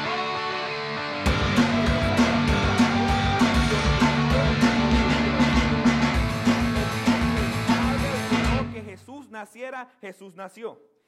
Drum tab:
CC |--------|x-x-x-x-|x-x-x-xx|x-x-x-x-|
HH |--------|--------|--------|--------|
SD |--------|--o---o-|--o---o-|--o---o-|
BD |--------|oo--oo--|oo--oo-o|-o--oo--|

CC |--------|--------|-------x|--------|
HH |--------|oooooooo|oooooo--|--------|
SD |oo-oo-oo|--o---o-|--o---o-|--------|
BD |o---o---|o--oo--o|o--oo--o|--------|